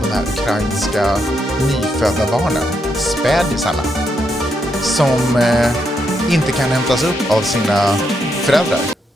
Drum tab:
HH |xxoxxxoxxxoxxxox|xxoxxxoxxxoxxxox|xxoxxxoxxxoxxxox|xxoxxxoxxxoxxxox|
SH |----------------|----------------|----------------|----------------|
SD |----------------|----------------|----------------|----------------|
T2 |----------------|----------------|----------------|----------------|

HH |xxoxxxoxxxoxxxo-|
SH |xx-xxx-xxx-xxx-x|
SD |o---o---o---o---|
T2 |-------o-o------|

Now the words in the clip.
de här ukrainska nyfödda barnen, spädisarna, som eh, inte kan hämtas upp av sina föräldrar